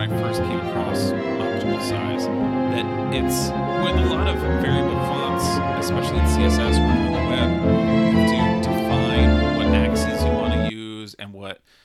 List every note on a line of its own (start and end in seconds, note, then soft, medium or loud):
0.00 0.81 F2 soft
0.00 0.14 A2 soft
0.00 0.13 E3 soft
0.00 3.88 C4 soft
0.00 0.13 E4 soft
0.00 0.86 G#4 soft
0.00 0.14 A4 soft
0.00 0.11 G5 soft
0.07 0.16 F2 medium
0.07 0.16 F3 medium
0.07 0.35 G#3 medium
0.07 0.84 C4 medium
0.07 0.84 F4 medium
0.07 0.82 C5 soft
0.11 0.17 F1 medium
0.11 0.84 F4 medium
0.11 0.35 F4 medium
0.11 0.35 G#4 medium
0.36 0.43 F1 soft
0.36 0.42 F2 soft
0.36 0.62 C4 medium
0.36 0.43 C4 soft
0.36 0.42 G#4 medium
0.36 0.63 C5 medium
0.49 0.54 F2 medium
0.49 0.55 F3 medium
0.62 0.88 G4 medium
0.62 0.88 D#5 medium
0.62 0.71 G5 medium
0.70 1.57 G2 soft
0.74 0.80 F2 soft
0.74 1.59 A#3 soft
0.74 0.81 C4 soft
0.79 1.62 G4 soft
0.83 0.92 G2 medium
0.83 0.93 E3 medium
0.83 1.65 A#3 medium
0.83 1.62 C4 medium
0.83 1.64 G4 soft
0.83 1.58 C5 soft
0.87 0.93 G1 medium
0.87 3.90 C4 medium
0.87 1.14 F4 medium
0.87 1.15 C#5 medium
0.87 0.96 F5 medium
1.00 1.05 G2 soft
1.00 1.06 G3 soft
1.13 1.19 G1 soft
1.13 1.18 G2 soft
1.13 1.18 A#3 soft
1.13 1.39 E4 medium
1.13 1.38 C5 medium
1.13 1.39 E5 medium
1.24 1.31 G2 medium
1.24 1.30 E3 medium
1.38 1.44 G1 soft
1.38 1.44 G2 soft
1.38 1.44 G3 soft
1.38 1.47 F4 medium
1.38 1.65 C#5 medium
1.38 1.63 F5 medium
1.45 3.09 G#2 soft
1.50 1.57 G2 soft
1.50 3.01 G#3 soft
1.50 1.57 A#3 soft
1.54 3.06 F4 soft
1.59 3.10 C5 soft
1.63 1.69 G#1 medium
1.63 1.69 G#2 medium
1.63 1.69 C3 medium
1.63 2.39 G#3 medium
1.63 2.38 C4 medium
1.63 2.38 F4 medium
1.63 1.89 F4 medium
1.63 1.88 C5 medium
1.63 1.89 F5 medium
1.88 1.95 G#1 soft
1.88 1.94 G#2 medium
1.88 1.94 F3 soft
1.88 2.16 D#4 medium
1.88 2.13 C5 medium
1.88 1.98 D#5 medium
2.01 2.07 G#2 medium
2.01 2.08 C3 medium
2.14 2.40 C#4 medium
2.14 2.42 A#4 medium
2.14 2.23 C#5 medium
2.26 2.32 G#2 medium
2.26 2.33 F3 soft
2.39 2.45 G#1 medium
2.39 2.44 G#2 medium
2.39 2.45 C3 medium
2.39 3.14 C4 medium
2.39 3.16 C4 medium
2.39 3.17 C4 medium
2.39 3.15 F4 medium
2.39 3.18 G#4 medium
2.39 3.15 C5 medium
2.52 2.57 G#2 soft
2.52 2.58 C3 medium
2.65 2.71 G#1 soft
2.65 2.70 G#2 medium
2.65 2.71 F3 medium
2.77 2.82 G#2 medium
2.77 2.83 C3 medium
2.91 2.96 G#1 soft
2.91 2.96 G#2 soft
2.91 2.97 C3 medium
2.98 3.85 C#3 medium
3.03 3.08 G#2 soft
3.03 3.10 F3 medium
3.03 3.78 G#3 soft
3.07 3.90 F4 soft
3.11 3.87 C5 soft
3.15 3.21 C#2 medium
3.15 3.21 C3 medium
3.15 3.41 G#3 medium
3.15 3.90 C4 medium
3.15 3.93 F4 medium
3.15 3.41 F4 medium
3.15 3.91 F4 medium
3.15 3.41 G#4 medium
3.41 3.46 C#2 soft
3.41 3.46 C#2 medium
3.41 3.47 F3 soft
3.41 3.67 C4 medium
3.41 3.69 G#4 medium
3.41 3.67 C5 medium
3.53 3.59 C#2 medium
3.53 3.58 C3 medium
3.67 3.92 F4 medium
3.67 3.92 C#5 medium
3.67 3.92 F5 medium
3.75 4.60 D#3 medium
3.75 3.83 F3 soft
3.79 3.84 C#2 medium
3.79 4.53 G#3 soft
3.83 4.64 F#4 soft
3.88 3.96 D#2 medium
3.88 3.97 D#2 medium
3.88 3.96 C3 medium
3.88 4.65 C4 medium
3.88 4.17 D#4 medium
3.88 4.66 F#4 medium
3.88 4.65 F#4 medium
3.88 4.67 C5 soft
3.92 3.98 C5 medium
3.92 4.18 D#5 medium
4.03 4.09 D#2 medium
4.03 4.08 D#3 medium
4.15 4.22 D#2 medium
4.15 4.21 F#3 medium
4.15 4.41 C4 medium
4.15 4.43 G#4 medium
4.15 4.43 C5 medium
4.29 4.34 D#2 medium
4.29 4.34 C3 medium
4.41 4.47 D#2 medium
4.41 4.46 D#3 medium
4.41 4.65 C#4 medium
4.41 4.68 A#4 medium
4.41 4.66 C#5 medium
4.49 6.83 F3 medium
4.53 4.59 D#2 medium
4.53 4.59 F#3 medium
4.53 6.11 G#3 soft
4.58 6.05 F4 soft
4.63 4.71 F2 medium
4.63 4.71 C#3 medium
4.63 4.91 C#4 medium
4.63 6.15 C#4 medium
4.63 6.57 F4 loud
4.63 6.15 C#5 soft
4.67 4.72 F1 medium
4.67 5.40 C#4 medium
4.67 5.40 F4 medium
4.67 4.92 G#4 medium
4.67 4.92 C#5 medium
4.90 4.97 F1 medium
4.90 4.96 F2 medium
4.90 4.97 F3 soft
4.90 5.16 C4 medium
4.90 5.16 G#4 medium
4.90 5.16 C5 medium
5.03 5.08 F2 medium
5.03 5.09 C#3 medium
5.16 5.24 A#3 medium
5.16 5.41 G4 medium
5.16 5.41 A#4 medium
5.28 5.33 F2 medium
5.28 5.34 F3 medium
5.40 5.46 F1 medium
5.40 5.46 F2 medium
5.40 5.46 C#3 medium
5.40 6.13 G#3 medium
5.40 6.14 C#4 medium
5.40 6.13 F4 medium
5.40 5.92 F4 medium
5.40 6.14 G#4 medium
5.53 5.58 F2 medium
5.53 5.59 C#3 medium
5.65 5.70 F1 medium
5.65 5.70 F2 medium
5.65 5.72 F3 medium
5.77 5.82 F2 medium
5.77 5.84 C#3 medium
5.90 5.95 F1 medium
5.90 5.95 F2 medium
5.90 5.96 C#3 medium
5.97 6.82 D3 medium
6.01 6.08 F2 medium
6.01 6.08 F3 medium
6.01 6.85 D4 medium
6.06 6.87 F4 medium
6.10 6.22 F3 medium
6.10 6.89 A4 medium
6.14 6.22 D2 medium
6.14 6.23 D2 medium
6.14 6.88 A3 medium
6.14 6.40 A3 medium
6.14 6.23 F4 medium
6.14 6.88 F4 medium
6.14 6.21 F4 medium
6.14 6.40 A4 loud
6.39 6.48 D2 medium
6.39 6.48 F3 medium
6.39 6.64 D4 medium
6.39 6.48 F4 medium
6.39 6.46 B4 medium
6.39 6.64 D5 loud
6.63 6.73 D2 medium
6.63 6.73 F3 medium
6.63 6.73 F4 medium
6.63 6.71 A4 medium
6.63 6.89 F5 medium
6.63 6.90 A5 medium
6.71 7.57 E3 medium
6.76 7.59 B3 medium
6.80 7.53 E4 medium
6.85 6.96 G#4 medium
6.85 9.14 E5 medium
6.89 6.98 E1 medium
6.89 6.97 E2 medium
6.89 7.65 G#3 medium
6.89 6.97 B3 medium
6.89 7.64 B3 medium
6.89 6.97 E4 medium
6.89 7.63 E4 medium
6.89 7.14 E5 medium
6.89 7.14 G#5 loud
7.13 7.23 E1 medium
7.13 7.23 E2 medium
7.13 7.22 B3 medium
7.13 7.21 E4 medium
7.13 7.22 E4 medium
7.13 7.37 C5 medium
7.13 7.39 E5 medium
7.37 7.47 E1 medium
7.37 7.47 E2 medium
7.37 7.46 B3 medium
7.37 7.46 E4 medium
7.37 7.46 F4 medium
7.37 7.44 D5 medium
7.37 7.63 F5 medium
7.46 9.85 F3 medium
7.50 9.00 A3 medium
7.55 9.12 E4 medium
7.59 7.70 A3 medium
7.59 7.71 E4 medium
7.59 9.09 C5 soft
7.63 7.72 F1 medium
7.63 7.72 F2 medium
7.63 8.38 A3 medium
7.63 8.23 A3 medium
7.63 7.88 C4 medium
7.63 8.23 E4 medium
7.63 7.88 A4 medium
7.63 7.88 C5 medium
7.88 7.97 F1 medium
7.88 7.97 F2 medium
7.88 7.96 A3 medium
7.88 7.96 E4 medium
7.88 8.14 E4 medium
7.88 8.13 C5 medium
7.88 8.14 E5 loud
8.12 8.22 F1 medium
8.12 8.22 F2 medium
8.12 8.20 A3 medium
8.12 8.21 E4 medium
8.12 8.39 B4 medium
8.12 8.41 G5 medium
8.12 8.38 B5 loud
8.38 8.47 F1 medium
8.38 8.47 F2 medium
8.38 9.13 F3 medium
8.38 8.46 A3 medium
8.38 9.14 A3 medium
8.38 8.46 E4 medium
8.38 9.14 E4 medium
8.38 8.64 A4 medium
8.38 8.65 F5 medium
8.38 8.65 A5 medium
8.64 8.72 F1 medium
8.64 8.72 F2 medium
8.64 8.72 A3 medium
8.64 8.72 E4 medium
8.64 8.89 G4 medium
8.64 8.88 E5 medium
8.64 8.89 G5 medium
8.88 8.98 F1 medium
8.88 8.98 F2 medium
8.88 8.97 A3 medium
8.88 8.98 E4 medium
8.88 9.15 A4 medium
8.88 8.94 F5 medium
8.88 9.14 A5 medium
8.97 9.85 D3 medium
9.01 9.77 A3 soft
9.06 9.90 D4 medium
9.10 9.92 C5 medium
9.10 9.67 D5 medium
9.10 9.66 F5 loud
9.15 9.23 D2 medium
9.15 10.68 A3 medium
9.15 9.23 A3 medium
9.15 9.91 A3 medium
9.15 9.23 C4 medium
9.15 9.92 C4 medium
9.15 9.65 F4 medium
9.40 9.48 D2 medium
9.40 9.49 D2 medium
9.40 9.48 A3 medium
9.40 9.48 C4 medium
9.65 9.74 D2 medium
9.65 9.75 D2 medium
9.65 9.74 A3 medium
9.65 9.74 C4 medium
9.65 9.92 D4 medium
9.65 9.91 B4 medium
9.65 9.73 D5 medium
9.74 10.64 D#3 medium
9.78 10.66 A3 soft
9.83 10.61 B3 medium
9.87 9.99 B3 medium
9.87 10.17 C#4 medium
9.87 10.65 B4 soft
9.87 10.17 C#5 medium
9.92 10.00 D#2 medium
9.92 10.01 D#2 medium
9.92 10.00 A3 medium
9.92 10.70 A3 medium
9.92 10.70 B3 medium
9.92 10.19 A4 medium
10.17 10.25 D#2 medium
10.17 10.26 D#2 medium
10.17 10.25 A3 medium
10.17 10.25 B3 medium
10.17 10.44 B3 medium
10.17 10.44 G#4 medium
10.17 10.43 B4 medium
10.43 10.52 D#2 medium
10.43 10.52 A3 medium
10.43 10.52 B3 soft
10.43 10.52 C#4 medium
10.43 10.70 A4 medium
10.43 10.70 C#5 medium
10.53 10.70 E3 medium
10.58 10.70 G#3 soft
10.62 10.70 B3 soft
10.66 10.70 B4 soft